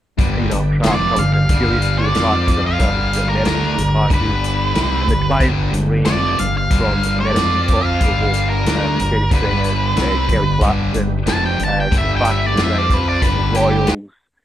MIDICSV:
0, 0, Header, 1, 6, 480
1, 0, Start_track
1, 0, Key_signature, 1, "major"
1, 0, Tempo, 652174
1, 132, Time_signature, 4, 2, 24, 8
1, 10266, End_track
2, 0, Start_track
2, 0, Title_t, "Lead electric guitar"
2, 0, Program_c, 0, 29
2, 644, Note_on_c, 0, 74, 68
2, 862, Note_off_c, 0, 74, 0
2, 875, Note_on_c, 0, 77, 71
2, 974, Note_off_c, 0, 77, 0
2, 983, Note_on_c, 0, 77, 64
2, 1446, Note_off_c, 0, 77, 0
2, 1457, Note_on_c, 0, 74, 99
2, 1923, Note_off_c, 0, 74, 0
2, 1962, Note_on_c, 0, 77, 78
2, 2416, Note_off_c, 0, 77, 0
2, 2420, Note_on_c, 0, 70, 70
2, 3001, Note_off_c, 0, 70, 0
2, 3045, Note_on_c, 0, 71, 82
2, 3964, Note_off_c, 0, 71, 0
2, 4457, Note_on_c, 0, 74, 83
2, 4691, Note_off_c, 0, 74, 0
2, 4705, Note_on_c, 0, 77, 72
2, 4819, Note_off_c, 0, 77, 0
2, 4841, Note_on_c, 0, 77, 72
2, 5296, Note_off_c, 0, 77, 0
2, 5300, Note_on_c, 0, 74, 89
2, 5775, Note_off_c, 0, 74, 0
2, 5775, Note_on_c, 0, 77, 77
2, 6242, Note_off_c, 0, 77, 0
2, 6252, Note_on_c, 0, 70, 80
2, 6837, Note_off_c, 0, 70, 0
2, 6879, Note_on_c, 0, 71, 68
2, 7799, Note_off_c, 0, 71, 0
2, 8311, Note_on_c, 0, 81, 88
2, 8420, Note_off_c, 0, 81, 0
2, 8432, Note_on_c, 0, 79, 91
2, 8562, Note_off_c, 0, 79, 0
2, 8562, Note_on_c, 0, 81, 68
2, 8666, Note_off_c, 0, 81, 0
2, 8686, Note_on_c, 0, 79, 69
2, 8788, Note_off_c, 0, 79, 0
2, 8817, Note_on_c, 0, 76, 68
2, 8913, Note_off_c, 0, 76, 0
2, 8954, Note_on_c, 0, 79, 85
2, 9061, Note_off_c, 0, 79, 0
2, 9061, Note_on_c, 0, 76, 90
2, 9173, Note_off_c, 0, 76, 0
2, 9173, Note_on_c, 0, 74, 85
2, 9271, Note_off_c, 0, 74, 0
2, 9299, Note_on_c, 0, 76, 78
2, 9407, Note_off_c, 0, 76, 0
2, 9407, Note_on_c, 0, 74, 72
2, 9523, Note_off_c, 0, 74, 0
2, 9523, Note_on_c, 0, 71, 97
2, 9627, Note_off_c, 0, 71, 0
2, 9627, Note_on_c, 0, 74, 79
2, 9736, Note_off_c, 0, 74, 0
2, 9739, Note_on_c, 0, 71, 86
2, 9970, Note_off_c, 0, 71, 0
2, 9981, Note_on_c, 0, 67, 79
2, 10266, Note_off_c, 0, 67, 0
2, 10266, End_track
3, 0, Start_track
3, 0, Title_t, "Tonewheel organ"
3, 0, Program_c, 1, 16
3, 145, Note_on_c, 1, 67, 61
3, 150, Note_on_c, 1, 62, 62
3, 150, Note_on_c, 1, 71, 68
3, 152, Note_on_c, 1, 74, 68
3, 1568, Note_off_c, 1, 67, 0
3, 1570, Note_off_c, 1, 62, 0
3, 1570, Note_off_c, 1, 71, 0
3, 1571, Note_off_c, 1, 74, 0
3, 1592, Note_on_c, 1, 65, 61
3, 1595, Note_on_c, 1, 60, 73
3, 1601, Note_on_c, 1, 72, 71
3, 1601, Note_on_c, 1, 77, 69
3, 2060, Note_off_c, 1, 65, 0
3, 2061, Note_off_c, 1, 60, 0
3, 2064, Note_off_c, 1, 72, 0
3, 2064, Note_off_c, 1, 77, 0
3, 2067, Note_on_c, 1, 62, 61
3, 2073, Note_on_c, 1, 74, 63
3, 2076, Note_on_c, 1, 67, 64
3, 3965, Note_off_c, 1, 62, 0
3, 3968, Note_off_c, 1, 74, 0
3, 3970, Note_off_c, 1, 67, 0
3, 3980, Note_on_c, 1, 71, 65
3, 3982, Note_on_c, 1, 62, 61
3, 3984, Note_on_c, 1, 67, 66
3, 5405, Note_off_c, 1, 71, 0
3, 5407, Note_off_c, 1, 62, 0
3, 5407, Note_off_c, 1, 67, 0
3, 5408, Note_on_c, 1, 77, 71
3, 5422, Note_on_c, 1, 65, 67
3, 5424, Note_on_c, 1, 60, 63
3, 5425, Note_on_c, 1, 72, 64
3, 5883, Note_on_c, 1, 74, 65
3, 5889, Note_off_c, 1, 77, 0
3, 5890, Note_on_c, 1, 67, 67
3, 5892, Note_on_c, 1, 62, 64
3, 5896, Note_off_c, 1, 65, 0
3, 5897, Note_off_c, 1, 60, 0
3, 5897, Note_off_c, 1, 72, 0
3, 7790, Note_off_c, 1, 74, 0
3, 7793, Note_off_c, 1, 67, 0
3, 7795, Note_off_c, 1, 62, 0
3, 7819, Note_on_c, 1, 71, 60
3, 7820, Note_on_c, 1, 62, 71
3, 7824, Note_on_c, 1, 67, 67
3, 9242, Note_off_c, 1, 71, 0
3, 9244, Note_off_c, 1, 62, 0
3, 9244, Note_off_c, 1, 67, 0
3, 9260, Note_on_c, 1, 60, 70
3, 9263, Note_on_c, 1, 72, 66
3, 9268, Note_on_c, 1, 65, 68
3, 9268, Note_on_c, 1, 77, 67
3, 9732, Note_off_c, 1, 60, 0
3, 9734, Note_off_c, 1, 72, 0
3, 9736, Note_off_c, 1, 65, 0
3, 9736, Note_off_c, 1, 77, 0
3, 9736, Note_on_c, 1, 71, 69
3, 9740, Note_on_c, 1, 62, 62
3, 9740, Note_on_c, 1, 74, 64
3, 9747, Note_on_c, 1, 67, 66
3, 10266, Note_off_c, 1, 62, 0
3, 10266, Note_off_c, 1, 67, 0
3, 10266, Note_off_c, 1, 71, 0
3, 10266, Note_off_c, 1, 74, 0
3, 10266, End_track
4, 0, Start_track
4, 0, Title_t, "Distorted electric guitar"
4, 0, Program_c, 2, 30
4, 131, Note_on_c, 2, 43, 76
4, 134, Note_on_c, 2, 50, 77
4, 138, Note_on_c, 2, 55, 96
4, 365, Note_off_c, 2, 43, 0
4, 366, Note_off_c, 2, 50, 0
4, 369, Note_off_c, 2, 55, 0
4, 381, Note_on_c, 2, 43, 55
4, 383, Note_on_c, 2, 50, 63
4, 569, Note_off_c, 2, 43, 0
4, 570, Note_off_c, 2, 50, 0
4, 609, Note_on_c, 2, 41, 100
4, 611, Note_on_c, 2, 48, 97
4, 617, Note_on_c, 2, 53, 93
4, 845, Note_off_c, 2, 41, 0
4, 846, Note_off_c, 2, 48, 0
4, 848, Note_off_c, 2, 53, 0
4, 864, Note_on_c, 2, 43, 51
4, 868, Note_on_c, 2, 50, 75
4, 1052, Note_off_c, 2, 43, 0
4, 1053, Note_off_c, 2, 50, 0
4, 1103, Note_on_c, 2, 43, 68
4, 1109, Note_on_c, 2, 50, 87
4, 1109, Note_on_c, 2, 55, 82
4, 1573, Note_off_c, 2, 43, 0
4, 1573, Note_off_c, 2, 50, 0
4, 1576, Note_off_c, 2, 55, 0
4, 1576, Note_on_c, 2, 53, 91
4, 1584, Note_on_c, 2, 60, 90
4, 1586, Note_on_c, 2, 65, 90
4, 2049, Note_off_c, 2, 53, 0
4, 2053, Note_off_c, 2, 60, 0
4, 2055, Note_off_c, 2, 65, 0
4, 2055, Note_on_c, 2, 43, 79
4, 2059, Note_on_c, 2, 50, 73
4, 2063, Note_on_c, 2, 55, 86
4, 2524, Note_off_c, 2, 50, 0
4, 2529, Note_off_c, 2, 43, 0
4, 2533, Note_off_c, 2, 55, 0
4, 2533, Note_on_c, 2, 50, 101
4, 2539, Note_on_c, 2, 57, 109
4, 2542, Note_on_c, 2, 62, 108
4, 2768, Note_off_c, 2, 50, 0
4, 2771, Note_off_c, 2, 57, 0
4, 2773, Note_off_c, 2, 62, 0
4, 2775, Note_on_c, 2, 43, 58
4, 2778, Note_on_c, 2, 50, 72
4, 2969, Note_off_c, 2, 43, 0
4, 2970, Note_off_c, 2, 50, 0
4, 3012, Note_on_c, 2, 43, 77
4, 3018, Note_on_c, 2, 55, 83
4, 3020, Note_on_c, 2, 50, 91
4, 3488, Note_off_c, 2, 43, 0
4, 3488, Note_off_c, 2, 55, 0
4, 3489, Note_off_c, 2, 50, 0
4, 3492, Note_on_c, 2, 48, 96
4, 3496, Note_on_c, 2, 55, 96
4, 3497, Note_on_c, 2, 60, 105
4, 3728, Note_off_c, 2, 48, 0
4, 3730, Note_off_c, 2, 55, 0
4, 3731, Note_off_c, 2, 60, 0
4, 3737, Note_on_c, 2, 43, 64
4, 3741, Note_on_c, 2, 50, 72
4, 3930, Note_off_c, 2, 43, 0
4, 3932, Note_off_c, 2, 50, 0
4, 3972, Note_on_c, 2, 43, 84
4, 3978, Note_on_c, 2, 55, 99
4, 3979, Note_on_c, 2, 50, 75
4, 4208, Note_off_c, 2, 43, 0
4, 4212, Note_off_c, 2, 50, 0
4, 4212, Note_off_c, 2, 55, 0
4, 4217, Note_on_c, 2, 43, 62
4, 4223, Note_on_c, 2, 50, 71
4, 4410, Note_off_c, 2, 43, 0
4, 4413, Note_off_c, 2, 50, 0
4, 4451, Note_on_c, 2, 41, 105
4, 4452, Note_on_c, 2, 48, 108
4, 4456, Note_on_c, 2, 53, 111
4, 4688, Note_off_c, 2, 41, 0
4, 4689, Note_off_c, 2, 48, 0
4, 4691, Note_off_c, 2, 53, 0
4, 4701, Note_on_c, 2, 43, 56
4, 4703, Note_on_c, 2, 50, 74
4, 4892, Note_off_c, 2, 43, 0
4, 4893, Note_off_c, 2, 50, 0
4, 4934, Note_on_c, 2, 43, 77
4, 4938, Note_on_c, 2, 50, 88
4, 4938, Note_on_c, 2, 55, 93
4, 5410, Note_off_c, 2, 43, 0
4, 5416, Note_off_c, 2, 50, 0
4, 5416, Note_on_c, 2, 53, 88
4, 5417, Note_off_c, 2, 55, 0
4, 5417, Note_on_c, 2, 60, 90
4, 5424, Note_on_c, 2, 65, 92
4, 5890, Note_off_c, 2, 53, 0
4, 5891, Note_off_c, 2, 60, 0
4, 5894, Note_off_c, 2, 65, 0
4, 5900, Note_on_c, 2, 43, 69
4, 5901, Note_on_c, 2, 55, 87
4, 5902, Note_on_c, 2, 50, 84
4, 6368, Note_off_c, 2, 50, 0
4, 6372, Note_off_c, 2, 43, 0
4, 6372, Note_off_c, 2, 55, 0
4, 6377, Note_on_c, 2, 50, 94
4, 6377, Note_on_c, 2, 57, 100
4, 6380, Note_on_c, 2, 62, 102
4, 6610, Note_off_c, 2, 50, 0
4, 6610, Note_off_c, 2, 57, 0
4, 6612, Note_off_c, 2, 62, 0
4, 6618, Note_on_c, 2, 43, 59
4, 6621, Note_on_c, 2, 50, 70
4, 6810, Note_off_c, 2, 43, 0
4, 6812, Note_off_c, 2, 50, 0
4, 6852, Note_on_c, 2, 43, 84
4, 6856, Note_on_c, 2, 50, 91
4, 6862, Note_on_c, 2, 55, 77
4, 7322, Note_off_c, 2, 55, 0
4, 7327, Note_off_c, 2, 50, 0
4, 7328, Note_off_c, 2, 43, 0
4, 7330, Note_on_c, 2, 48, 89
4, 7330, Note_on_c, 2, 55, 92
4, 7333, Note_on_c, 2, 60, 109
4, 7566, Note_off_c, 2, 48, 0
4, 7567, Note_off_c, 2, 55, 0
4, 7568, Note_off_c, 2, 60, 0
4, 7572, Note_on_c, 2, 43, 61
4, 7575, Note_on_c, 2, 50, 68
4, 7766, Note_off_c, 2, 43, 0
4, 7768, Note_off_c, 2, 50, 0
4, 7814, Note_on_c, 2, 43, 76
4, 7819, Note_on_c, 2, 50, 83
4, 7821, Note_on_c, 2, 55, 83
4, 8039, Note_off_c, 2, 43, 0
4, 8041, Note_off_c, 2, 50, 0
4, 8048, Note_on_c, 2, 43, 66
4, 8050, Note_on_c, 2, 50, 65
4, 8052, Note_off_c, 2, 55, 0
4, 8244, Note_off_c, 2, 43, 0
4, 8245, Note_off_c, 2, 50, 0
4, 8288, Note_on_c, 2, 41, 97
4, 8290, Note_on_c, 2, 48, 96
4, 8295, Note_on_c, 2, 53, 90
4, 8525, Note_off_c, 2, 41, 0
4, 8526, Note_off_c, 2, 48, 0
4, 8528, Note_off_c, 2, 53, 0
4, 8529, Note_on_c, 2, 43, 55
4, 8533, Note_on_c, 2, 50, 69
4, 8725, Note_off_c, 2, 43, 0
4, 8726, Note_off_c, 2, 50, 0
4, 8763, Note_on_c, 2, 43, 81
4, 8764, Note_on_c, 2, 50, 75
4, 8769, Note_on_c, 2, 55, 97
4, 9242, Note_off_c, 2, 43, 0
4, 9242, Note_off_c, 2, 50, 0
4, 9244, Note_off_c, 2, 55, 0
4, 9246, Note_on_c, 2, 53, 89
4, 9247, Note_on_c, 2, 60, 92
4, 9254, Note_on_c, 2, 65, 101
4, 9723, Note_off_c, 2, 53, 0
4, 9724, Note_off_c, 2, 60, 0
4, 9726, Note_on_c, 2, 43, 89
4, 9727, Note_off_c, 2, 65, 0
4, 9730, Note_on_c, 2, 50, 77
4, 9733, Note_on_c, 2, 55, 94
4, 10196, Note_off_c, 2, 50, 0
4, 10203, Note_off_c, 2, 43, 0
4, 10205, Note_on_c, 2, 50, 84
4, 10206, Note_off_c, 2, 55, 0
4, 10209, Note_on_c, 2, 57, 106
4, 10216, Note_on_c, 2, 62, 103
4, 10266, Note_off_c, 2, 50, 0
4, 10266, Note_off_c, 2, 57, 0
4, 10266, Note_off_c, 2, 62, 0
4, 10266, End_track
5, 0, Start_track
5, 0, Title_t, "Fingered electric bass"
5, 0, Program_c, 3, 33
5, 136, Note_on_c, 3, 31, 84
5, 358, Note_off_c, 3, 31, 0
5, 381, Note_on_c, 3, 31, 63
5, 601, Note_off_c, 3, 31, 0
5, 625, Note_on_c, 3, 29, 83
5, 843, Note_off_c, 3, 29, 0
5, 863, Note_on_c, 3, 31, 78
5, 1083, Note_off_c, 3, 31, 0
5, 1101, Note_on_c, 3, 31, 82
5, 1549, Note_off_c, 3, 31, 0
5, 1585, Note_on_c, 3, 41, 95
5, 2032, Note_off_c, 3, 41, 0
5, 2063, Note_on_c, 3, 31, 87
5, 2511, Note_off_c, 3, 31, 0
5, 2543, Note_on_c, 3, 38, 82
5, 2764, Note_off_c, 3, 38, 0
5, 2779, Note_on_c, 3, 31, 77
5, 3002, Note_off_c, 3, 31, 0
5, 3021, Note_on_c, 3, 31, 79
5, 3471, Note_off_c, 3, 31, 0
5, 3504, Note_on_c, 3, 36, 93
5, 3725, Note_off_c, 3, 36, 0
5, 3738, Note_on_c, 3, 31, 74
5, 3962, Note_off_c, 3, 31, 0
5, 3978, Note_on_c, 3, 31, 92
5, 4202, Note_off_c, 3, 31, 0
5, 4216, Note_on_c, 3, 31, 79
5, 4441, Note_off_c, 3, 31, 0
5, 4457, Note_on_c, 3, 29, 86
5, 4681, Note_off_c, 3, 29, 0
5, 4706, Note_on_c, 3, 31, 72
5, 4926, Note_off_c, 3, 31, 0
5, 4941, Note_on_c, 3, 31, 82
5, 5391, Note_off_c, 3, 31, 0
5, 5414, Note_on_c, 3, 41, 78
5, 5867, Note_off_c, 3, 41, 0
5, 5898, Note_on_c, 3, 31, 86
5, 6349, Note_off_c, 3, 31, 0
5, 6371, Note_on_c, 3, 38, 90
5, 6598, Note_off_c, 3, 38, 0
5, 6620, Note_on_c, 3, 31, 75
5, 6842, Note_off_c, 3, 31, 0
5, 6859, Note_on_c, 3, 31, 93
5, 7309, Note_off_c, 3, 31, 0
5, 7330, Note_on_c, 3, 36, 90
5, 7556, Note_off_c, 3, 36, 0
5, 7573, Note_on_c, 3, 31, 63
5, 7798, Note_off_c, 3, 31, 0
5, 7810, Note_on_c, 3, 31, 85
5, 8037, Note_off_c, 3, 31, 0
5, 8057, Note_on_c, 3, 31, 74
5, 8280, Note_off_c, 3, 31, 0
5, 8291, Note_on_c, 3, 29, 86
5, 8516, Note_off_c, 3, 29, 0
5, 8536, Note_on_c, 3, 31, 69
5, 8759, Note_off_c, 3, 31, 0
5, 8773, Note_on_c, 3, 31, 84
5, 9225, Note_off_c, 3, 31, 0
5, 9256, Note_on_c, 3, 41, 86
5, 9706, Note_off_c, 3, 41, 0
5, 9733, Note_on_c, 3, 31, 91
5, 10184, Note_off_c, 3, 31, 0
5, 10213, Note_on_c, 3, 38, 85
5, 10266, Note_off_c, 3, 38, 0
5, 10266, End_track
6, 0, Start_track
6, 0, Title_t, "Drums"
6, 136, Note_on_c, 9, 42, 68
6, 138, Note_on_c, 9, 36, 96
6, 210, Note_off_c, 9, 42, 0
6, 211, Note_off_c, 9, 36, 0
6, 376, Note_on_c, 9, 42, 68
6, 450, Note_off_c, 9, 42, 0
6, 614, Note_on_c, 9, 42, 87
6, 622, Note_on_c, 9, 38, 116
6, 687, Note_off_c, 9, 42, 0
6, 696, Note_off_c, 9, 38, 0
6, 855, Note_on_c, 9, 42, 64
6, 928, Note_off_c, 9, 42, 0
6, 1096, Note_on_c, 9, 42, 89
6, 1100, Note_on_c, 9, 36, 119
6, 1170, Note_off_c, 9, 42, 0
6, 1173, Note_off_c, 9, 36, 0
6, 1337, Note_on_c, 9, 42, 52
6, 1411, Note_off_c, 9, 42, 0
6, 1579, Note_on_c, 9, 42, 71
6, 1587, Note_on_c, 9, 38, 85
6, 1653, Note_off_c, 9, 42, 0
6, 1661, Note_off_c, 9, 38, 0
6, 1823, Note_on_c, 9, 36, 73
6, 1824, Note_on_c, 9, 42, 57
6, 1897, Note_off_c, 9, 36, 0
6, 1898, Note_off_c, 9, 42, 0
6, 2057, Note_on_c, 9, 42, 77
6, 2061, Note_on_c, 9, 36, 91
6, 2130, Note_off_c, 9, 42, 0
6, 2135, Note_off_c, 9, 36, 0
6, 2304, Note_on_c, 9, 42, 65
6, 2378, Note_off_c, 9, 42, 0
6, 2539, Note_on_c, 9, 42, 70
6, 2547, Note_on_c, 9, 38, 115
6, 2613, Note_off_c, 9, 42, 0
6, 2621, Note_off_c, 9, 38, 0
6, 2784, Note_on_c, 9, 42, 63
6, 2857, Note_off_c, 9, 42, 0
6, 3020, Note_on_c, 9, 36, 123
6, 3022, Note_on_c, 9, 42, 82
6, 3094, Note_off_c, 9, 36, 0
6, 3096, Note_off_c, 9, 42, 0
6, 3268, Note_on_c, 9, 42, 50
6, 3341, Note_off_c, 9, 42, 0
6, 3497, Note_on_c, 9, 42, 70
6, 3505, Note_on_c, 9, 38, 98
6, 3571, Note_off_c, 9, 42, 0
6, 3579, Note_off_c, 9, 38, 0
6, 3738, Note_on_c, 9, 36, 76
6, 3742, Note_on_c, 9, 42, 51
6, 3812, Note_off_c, 9, 36, 0
6, 3816, Note_off_c, 9, 42, 0
6, 3976, Note_on_c, 9, 42, 74
6, 3977, Note_on_c, 9, 36, 94
6, 4050, Note_off_c, 9, 36, 0
6, 4050, Note_off_c, 9, 42, 0
6, 4221, Note_on_c, 9, 42, 69
6, 4295, Note_off_c, 9, 42, 0
6, 4454, Note_on_c, 9, 42, 78
6, 4462, Note_on_c, 9, 38, 104
6, 4528, Note_off_c, 9, 42, 0
6, 4536, Note_off_c, 9, 38, 0
6, 4700, Note_on_c, 9, 42, 66
6, 4774, Note_off_c, 9, 42, 0
6, 4936, Note_on_c, 9, 42, 93
6, 4937, Note_on_c, 9, 36, 108
6, 5010, Note_off_c, 9, 36, 0
6, 5010, Note_off_c, 9, 42, 0
6, 5175, Note_on_c, 9, 42, 59
6, 5249, Note_off_c, 9, 42, 0
6, 5416, Note_on_c, 9, 42, 84
6, 5424, Note_on_c, 9, 38, 98
6, 5490, Note_off_c, 9, 42, 0
6, 5498, Note_off_c, 9, 38, 0
6, 5653, Note_on_c, 9, 42, 57
6, 5657, Note_on_c, 9, 36, 80
6, 5727, Note_off_c, 9, 42, 0
6, 5730, Note_off_c, 9, 36, 0
6, 5892, Note_on_c, 9, 42, 76
6, 5896, Note_on_c, 9, 36, 95
6, 5966, Note_off_c, 9, 42, 0
6, 5969, Note_off_c, 9, 36, 0
6, 6134, Note_on_c, 9, 42, 63
6, 6208, Note_off_c, 9, 42, 0
6, 6375, Note_on_c, 9, 42, 81
6, 6383, Note_on_c, 9, 38, 104
6, 6449, Note_off_c, 9, 42, 0
6, 6457, Note_off_c, 9, 38, 0
6, 6619, Note_on_c, 9, 42, 61
6, 6693, Note_off_c, 9, 42, 0
6, 6853, Note_on_c, 9, 42, 86
6, 6854, Note_on_c, 9, 36, 111
6, 6927, Note_off_c, 9, 42, 0
6, 6928, Note_off_c, 9, 36, 0
6, 7095, Note_on_c, 9, 42, 52
6, 7168, Note_off_c, 9, 42, 0
6, 7334, Note_on_c, 9, 42, 78
6, 7342, Note_on_c, 9, 38, 95
6, 7407, Note_off_c, 9, 42, 0
6, 7416, Note_off_c, 9, 38, 0
6, 7573, Note_on_c, 9, 36, 74
6, 7573, Note_on_c, 9, 42, 55
6, 7646, Note_off_c, 9, 36, 0
6, 7646, Note_off_c, 9, 42, 0
6, 7808, Note_on_c, 9, 42, 68
6, 7811, Note_on_c, 9, 36, 92
6, 7882, Note_off_c, 9, 42, 0
6, 7885, Note_off_c, 9, 36, 0
6, 8053, Note_on_c, 9, 42, 61
6, 8127, Note_off_c, 9, 42, 0
6, 8291, Note_on_c, 9, 42, 79
6, 8299, Note_on_c, 9, 38, 118
6, 8365, Note_off_c, 9, 42, 0
6, 8373, Note_off_c, 9, 38, 0
6, 8533, Note_on_c, 9, 42, 56
6, 8607, Note_off_c, 9, 42, 0
6, 8773, Note_on_c, 9, 36, 115
6, 8775, Note_on_c, 9, 42, 85
6, 8847, Note_off_c, 9, 36, 0
6, 8849, Note_off_c, 9, 42, 0
6, 9014, Note_on_c, 9, 42, 50
6, 9088, Note_off_c, 9, 42, 0
6, 9252, Note_on_c, 9, 42, 72
6, 9260, Note_on_c, 9, 38, 86
6, 9326, Note_off_c, 9, 42, 0
6, 9334, Note_off_c, 9, 38, 0
6, 9492, Note_on_c, 9, 36, 74
6, 9497, Note_on_c, 9, 42, 54
6, 9566, Note_off_c, 9, 36, 0
6, 9570, Note_off_c, 9, 42, 0
6, 9731, Note_on_c, 9, 36, 89
6, 9731, Note_on_c, 9, 42, 76
6, 9804, Note_off_c, 9, 36, 0
6, 9805, Note_off_c, 9, 42, 0
6, 9969, Note_on_c, 9, 42, 63
6, 10043, Note_off_c, 9, 42, 0
6, 10207, Note_on_c, 9, 42, 80
6, 10215, Note_on_c, 9, 38, 114
6, 10266, Note_off_c, 9, 38, 0
6, 10266, Note_off_c, 9, 42, 0
6, 10266, End_track
0, 0, End_of_file